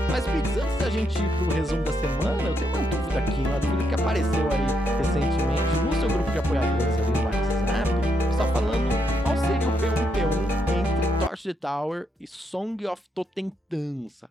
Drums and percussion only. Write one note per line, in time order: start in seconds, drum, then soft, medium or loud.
0.09 high bongo medium
0.09 high conga loud
0.09 high timbale medium
0.09 low timbale medium
0.09 short guiro medium
0.09 maracas medium
0.27 high bongo soft
0.27 high conga soft
0.27 high timbale medium
0.27 short guiro medium
0.27 maracas soft
0.44 high bongo medium
0.44 high conga soft
0.44 low conga medium
0.44 high timbale loud
0.44 long guiro medium
0.44 claves medium
0.44 maracas medium
0.62 high conga soft
0.80 high bongo medium
0.80 low bongo medium
0.80 high conga medium
0.80 high timbale medium
0.80 low timbale medium
0.80 short guiro medium
0.80 maracas medium
0.97 high bongo soft
0.97 high timbale medium
0.97 short guiro medium
0.97 claves medium
0.97 maracas soft
1.15 high bongo medium
1.15 high conga soft
1.15 long guiro medium
1.15 maracas medium
1.33 high conga soft
1.33 high timbale medium
1.50 high bongo medium
1.50 high conga medium
1.50 high timbale medium
1.50 low timbale medium
1.50 short guiro medium
1.50 claves medium
1.50 maracas medium
1.68 high conga soft
1.68 short guiro medium
1.68 maracas soft
1.86 high bongo medium
1.86 high conga soft
1.86 high timbale medium
1.86 long guiro medium
1.86 maracas medium
2.04 high conga soft
2.04 high timbale medium
2.04 claves medium
2.21 high bongo medium
2.21 low bongo medium
2.21 high conga medium
2.21 low timbale medium
2.21 short guiro medium
2.21 maracas medium
2.39 high conga medium
2.39 high timbale medium
2.39 short guiro medium
2.39 maracas soft
2.56 high bongo medium
2.56 high conga soft
2.56 high timbale medium
2.56 long guiro medium
2.56 claves medium
2.56 maracas medium
2.74 high bongo soft
2.74 high conga soft
2.74 high timbale medium
2.74 maracas medium
2.92 high bongo medium
2.92 high conga medium
2.92 high timbale medium
2.92 short guiro medium
2.92 maracas medium
3.09 high bongo soft
3.09 high conga soft
3.09 low timbale medium
3.09 short guiro medium
3.09 maracas soft
3.26 high bongo medium
3.26 high conga soft
3.26 low conga medium
3.26 low timbale medium
3.26 long guiro medium
3.26 claves medium
3.26 maracas medium
3.45 high bongo medium
3.45 high conga soft
3.45 low conga medium
3.45 low timbale medium
3.62 low bongo medium
3.62 high conga medium
3.62 low timbale medium
3.62 short guiro medium
3.62 maracas medium
3.79 low bongo medium
3.79 low timbale medium
3.79 short guiro medium
3.79 claves medium
3.79 maracas soft
3.97 cowbell loud
3.97 high conga soft
3.97 long guiro medium
3.97 maracas medium
4.16 cowbell medium
4.16 high conga soft
4.33 cowbell medium
4.33 high conga loud
4.33 low timbale medium
4.33 low agogo loud
4.33 short guiro medium
4.33 claves medium
4.33 maracas medium
4.50 cowbell medium
4.50 high conga soft
4.50 short guiro medium
4.50 maracas soft
4.68 cowbell loud
4.68 high conga soft
4.68 low agogo medium
4.68 long guiro medium
4.68 maracas medium
4.86 high conga soft
4.86 low agogo loud
4.86 claves medium
4.86 maracas medium
5.04 cowbell medium
5.04 high conga medium
5.04 low timbale medium
5.04 low agogo medium
5.04 short guiro medium
5.04 maracas medium
5.21 short guiro medium
5.21 maracas soft
5.39 cowbell loud
5.39 high conga soft
5.39 low agogo loud
5.39 long guiro medium
5.39 claves medium
5.39 maracas medium
5.56 high conga soft
5.56 maracas medium
5.73 cowbell medium
5.73 high conga medium
5.73 low timbale medium
5.73 low agogo medium
5.73 short guiro medium
5.73 maracas medium
5.91 cowbell medium
5.91 high conga soft
5.91 low agogo medium
5.91 short guiro medium
5.91 maracas soft
6.09 cowbell loud
6.09 high conga soft
6.09 low conga medium
6.09 low agogo loud
6.09 long guiro medium
6.09 claves medium
6.09 maracas medium
6.27 high conga soft
6.27 low conga medium
6.44 cowbell medium
6.44 high conga medium
6.44 low timbale medium
6.44 low agogo medium
6.44 short guiro medium
6.44 maracas medium
6.61 low agogo loud
6.61 short guiro medium
6.61 claves medium
6.61 maracas soft
6.80 cowbell loud
6.80 high conga soft
6.80 long guiro medium
6.80 maracas medium
6.97 cowbell medium
6.97 high conga soft
7.14 cowbell medium
7.14 high conga loud
7.14 low timbale medium
7.14 low agogo loud
7.14 short guiro medium
7.14 claves medium
7.14 maracas medium
7.32 cowbell medium
7.32 high conga soft
7.32 short guiro medium
7.32 maracas soft
7.50 cowbell loud
7.50 high conga soft
7.50 low agogo medium
7.50 long guiro medium
7.50 maracas medium
7.67 high conga soft
7.67 low agogo loud
7.67 claves medium
7.67 maracas medium
7.85 cowbell medium
7.85 high conga medium
7.85 low timbale medium
7.85 low agogo medium
7.85 short guiro medium
7.85 maracas medium
8.03 high conga medium
8.03 short guiro medium
8.03 maracas soft
8.20 cowbell loud
8.20 high conga soft
8.20 low agogo loud
8.20 long guiro medium
8.20 claves medium
8.20 maracas medium
8.38 high conga soft
8.55 cowbell medium
8.55 high conga medium
8.55 low timbale medium
8.55 low agogo medium
8.55 short guiro medium
8.55 maracas medium
8.73 cowbell medium
8.73 high conga soft
8.73 low agogo medium
8.73 short guiro medium
8.73 maracas soft
8.90 cowbell loud
8.90 high conga soft
8.90 low conga medium
8.90 low agogo loud
8.90 long guiro medium
8.90 claves medium
8.90 maracas medium
9.08 high conga soft
9.08 low conga medium
9.08 maracas medium
9.26 cowbell medium
9.26 high conga medium
9.26 low timbale medium
9.26 low agogo medium
9.26 short guiro medium
9.26 maracas medium
9.43 high conga medium
9.43 low agogo loud
9.43 short guiro medium
9.43 claves medium
9.43 maracas soft
9.61 cowbell loud
9.61 high conga soft
9.61 long guiro medium
9.61 maracas medium
9.79 cowbell medium
9.79 high conga soft
9.79 maracas medium
9.96 cowbell medium
9.96 high conga medium
9.96 low timbale medium
9.96 low agogo loud
9.96 short guiro medium
9.96 claves medium
9.96 maracas medium
10.14 cowbell medium
10.14 high conga soft
10.14 short guiro medium
10.14 maracas soft
10.32 cowbell loud
10.32 high conga soft
10.32 low agogo medium
10.32 long guiro medium
10.32 maracas medium
10.49 high conga soft
10.49 low agogo loud
10.49 claves medium
10.49 maracas medium
10.67 cowbell medium
10.67 high conga medium
10.67 low timbale medium
10.67 low agogo medium
10.67 short guiro medium
10.67 maracas medium
10.84 high conga medium
10.84 short guiro medium
10.84 maracas soft
11.02 cowbell loud
11.02 high conga soft
11.02 low agogo loud
11.02 long guiro medium
11.02 claves medium
11.02 maracas medium
11.20 high conga soft
11.20 maracas medium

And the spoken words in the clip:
Mas, Biggs, antes da gente ir pro resumo da semana, eu tenho uma dúvida aqui, uma dúvida que apareceu aí recentemente no seu grupo de apoiadores ali no WhatsApp. O pessoal falando qual seria o P1P1 entre Torch the Tower e Song of Totentança,